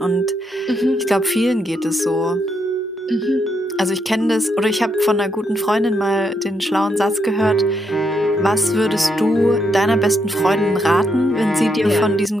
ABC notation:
X:1
M:5/4
L:1/8
Q:1/4=122
K:Ebmix
V:1 name="Vibraphone"
G2 G A G F2 E A G | _G2 G A G F2 E A G | A2 G A G F2 E A G | G2 G A G F2 E A G |
G2 G A G F2 E A G |]
V:2 name="Cello" clef=bass
z8 z2 | z8 z2 | z8 z2 | A,, z E,2 A,,2 E,2 A,,2 |
A,, z E,2 A,,2 E,2 A,,2 |]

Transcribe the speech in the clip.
und mhm. ich glaube, vielen geht es so. Mhm. Also ich kenne das, oder ich habe von einer guten Freundin mal den schlauen Satz gehört, was würdest du deiner besten Freundin raten, wenn sie dir ja. von diesem